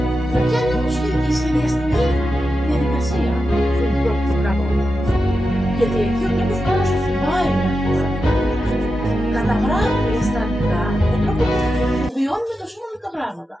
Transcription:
Already playing: tuba B1, sub bass B1, analog synth pad D#3 D#4 F#4 F#5, analog synth bass B3, cello section B3, violin section F#5
0.34 tuba B1, double bass section B1, analog synth bass B2, cello section D#4, violin section F#4, french horn section F#4 D#5, viola section B4, taiko
0.74 analog synth bass B3
1.13 double bass section B1, tuba B1, analog synth bass B2, viola section B4, violin section D#5
1.53 double bass section B1, tuba B1, analog synth bass B2, violin section B4, viola section B4
1.92 analog synth bass C#2, sub bass C#2, double bass section C#2, tuba C#2, analog synth pad F3 C#4 G#4 C#5, cello section C#4, violin section F4 F5, french horn section G#4 F5, viola section G#4, taiko
2.31 double bass section C#2, tuba C#2, analog synth bass C#3, viola section G#4, violin section G#4
2.71 double bass section C#2, analog synth bass C#2, tuba C#2, cello section B3, viola section G#4, violin section C#5
3.11 tuba C#2, double bass section C#2, analog synth bass C#3, cello section A#3, viola section G#4, violin section G#4
3.31 cello section B3
3.49 double bass section C#2, analog synth bass C#2, tuba C#2, cello section C#4, violin section F4, viola section G#4, french horn section G#4 F5, taiko
3.90 analog synth bass C#3
4.29 double bass section C#2, analog synth bass C#2, tuba C#2, cello section G#3, viola section G#4, violin section C#5
4.69 analog synth bass C#2, tuba C#2, double bass section C#2, viola section G#4, violin section G#4
5.07 sub bass F#1, tuba F#1, double bass section F#1, analog synth bass F#2, analog synth pad F#3 F#4, cello section A#3, viola section F#4, violin section F#4 F#5, french horn section A#4 C#5, taiko
5.47 tuba F#1, double bass section F#1, analog synth bass F#3, viola section F#4, violin section A#4
5.87 tuba F#1, double bass section F#1, analog synth bass F#2, viola section F#4, violin section C#5
6.27 tuba F#1, double bass section F#1, analog synth bass F#3, viola section F#4, violin section A#4
6.66 tuba F#1, double bass section F#1, analog synth bass F#2, cello section C#4, violin section F#4, viola section F#4, french horn section A#4 C#5, taiko
7.06 analog synth bass F#3
7.45 tuba F#1, double bass section F#1, analog synth bass F#2, viola section F#4, violin section C#5
7.84 tuba F#1, double bass section F#1, analog synth bass F#2, viola section F#4, violin section A#4
8.23 sub bass G#1, double bass section G#1, tuba G#1, analog synth bass G#2, analog synth pad D#3 D#4 G#4 D#5, cello section B3, violin section D#4 D#5, french horn section G#4 D#5, viola section B4, taiko
8.63 double bass section G#1, tuba G#1, analog synth bass G#3, violin section G#4, viola section B4
9.02 double bass section G#1, tuba G#1, analog synth bass G#2, cello section A#3, viola section G#4, violin section B4
9.42 double bass section G#1, tuba G#1, cello section G#3, analog synth bass G#3, violin section G#4, viola section B4
9.63 cello section A#3
9.81 double bass section G#1, tuba G#1, analog synth bass G#2, cello section B3, violin section D#4, french horn section G#4 D#5, viola section B4, taiko
10.21 analog synth bass G#3, taiko high
10.60 double bass section G#1, tuba G#1, analog synth bass G#2, cello section G#3, violin section B4, viola section B4, taiko mid
11.00 double bass section G#1, tuba G#1, analog synth bass G#2, violin section G#4, viola section B4, taiko low
11.39 sub bass B1, double bass section B1, tuba B1, analog synth bass B2, analog synth pad F#3, cello section B3, french horn section F#4 D#5, violin section F#4 D#5, viola section B4, taiko
11.79 tuba B1, double bass section B1, analog synth bass B3, violin section B4, viola section B4

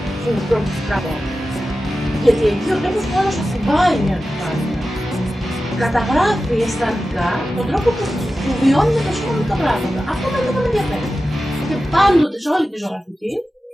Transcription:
Already playing: distorted electric guitar G2 D3 G3 B3 D4
0.07 picked electric bass G1, kick, open hi-hat
0.23 picked electric bass D2
0.37 picked electric bass G1, snare, open hi-hat
0.51 picked electric bass D2, kick
0.66 picked electric bass C2, distorted electric guitar C3 G3 C4 E4, kick, crash
0.83 picked electric bass C2
0.88 kick
0.96 picked electric bass C2, snare, open hi-hat
1.11 picked electric bass C2, distorted electric guitar C3 G3 C4 E4, kick
1.25 picked electric bass G2, kick, open hi-hat
1.42 picked electric bass C2
1.55 picked electric bass C2, snare, open hi-hat
1.70 picked electric bass C2, kick
1.85 picked electric bass D2, distorted electric guitar D3 F#3 A3 D4, kick, open hi-hat
2.07 kick
2.14 picked electric bass D2, snare, open hi-hat
2.28 distorted electric guitar F#3 A3 D4, kick
2.32 distorted electric guitar D3
2.44 picked electric bass D2, kick, snare
2.59 picked electric bass A2, snare
2.74 picked electric bass D2, snare
2.89 picked electric bass D2, snare
3.03 picked electric bass E1, distorted electric guitar E2 B2 E3 G3 B3, kick, crash
3.18 picked electric bass E1, crash
3.33 picked electric bass E1, distorted electric guitar E2 B2 E3 G3, snare, crash
3.48 picked electric bass E1, crash
3.56 kick
3.62 picked electric bass G1, distorted electric guitar G2 D3 G3, kick, crash
3.78 kick, crash
3.92 picked electric bass G1, distorted electric guitar G2 D3, snare, crash
4.07 picked electric bass D2, kick, crash
4.21 picked electric bass D2, distorted electric guitar D3 F#3 A3 D4, crash
4.38 picked electric bass D2, crash
4.51 picked electric bass D2, distorted electric guitar D3 F#3 A3, snare, crash
4.67 picked electric bass D2, crash
4.74 kick
4.81 picked electric bass B1, distorted electric guitar B2 F#3 B3, kick, crash
4.96 picked electric bass B1, kick, crash
5.11 picked electric bass B1, distorted electric guitar B2 F#3, snare, crash
5.26 picked electric bass B1, kick, crash
5.41 picked electric bass E1, distorted electric guitar E2 B2 E3 G3 B3, kick, crash
5.55 picked electric bass E1, crash
5.71 picked electric bass E1, distorted electric guitar E2 B2 E3 G3, snare, crash
5.86 picked electric bass A1, crash
5.93 kick
5.99 picked electric bass G1, distorted electric guitar G2 D3 G3, kick, crash
6.15 kick, crash
6.29 picked electric bass G1, distorted electric guitar G2 D3, snare, crash
6.44 picked electric bass D2, kick, crash
6.59 picked electric bass D2, distorted electric guitar D3 F#3 A3 D4, crash
6.75 picked electric bass D2, crash
6.89 picked electric bass D2, distorted electric guitar D3 F#3 A3, snare, crash
7.04 picked electric bass D2, crash
7.11 kick
7.19 picked electric bass B1, distorted electric guitar B2 F#3 B3, kick, snare
7.34 picked electric bass B1, high tom
7.48 picked electric bass B1, distorted electric guitar B2 F#3, mid tom
7.63 picked electric bass D#2, floor tom
7.77 picked electric bass E1, distorted electric guitar E2 B2 E3 G3 B3, kick, crash
7.92 picked electric bass E1, crash
8.07 picked electric bass E1, distorted electric guitar E2 B2 E3 G3, snare, crash
8.22 picked electric bass E1, crash
8.29 kick
8.37 picked electric bass G1, distorted electric guitar G2 D3 G3, kick, crash
8.51 kick, crash
8.66 picked electric bass E2, distorted electric guitar G2 D3, snare, crash
8.81 picked electric bass D2, kick, crash
8.96 picked electric bass D2, distorted electric guitar D3 F#3 A3 D4, crash
9.11 picked electric bass D2, crash
9.26 picked electric bass D2, distorted electric guitar D3 F#3 A3, snare, crash
9.40 picked electric bass C2, crash
9.48 kick
9.55 picked electric bass B1, distorted electric guitar B2 F#3 B3, kick, crash
9.69 picked electric bass B1, kick, crash
9.83 picked electric bass B1, distorted electric guitar B2 F#3, snare, crash
9.98 picked electric bass F#2, kick, crash
10.13 picked electric bass E1, distorted electric guitar E2 B2 E3 G3 B3, kick, crash
10.29 picked electric bass E1, crash
10.43 picked electric bass E1, distorted electric guitar E2 B2 E3 G3, snare, crash
10.58 picked electric bass F#1, crash
10.66 kick
10.72 picked electric bass G1, distorted electric guitar G2 D3 G3, kick, crash
10.88 kick, crash
11.02 picked electric bass C#2, distorted electric guitar G2 D3, snare, crash
11.17 picked electric bass D2, kick, crash
11.31 picked electric bass D2, distorted electric guitar D3 F#3 A3 D4, crash
11.48 picked electric bass D2, crash
11.62 picked electric bass D2, distorted electric guitar D3 F#3 A3, snare, crash
11.77 picked electric bass D2, crash
11.85 kick
11.92 picked electric bass B1, distorted electric guitar B2 F#3 B3, kick, crash
12.07 picked electric bass B1, kick, crash
12.20 distorted electric guitar B2

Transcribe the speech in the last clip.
που προκαλούν. Γιατί εκεί ο τρόπος που άλλος ακουμπάει μια επιφάνεια καταγράφει αισθαντικά τον τρόπο που, που βιώνουμε το σώμα με τα πράγματα. Αυτό με με ενδιαφέρει. Και πάντοτε σε όλη τη ζωγραφική,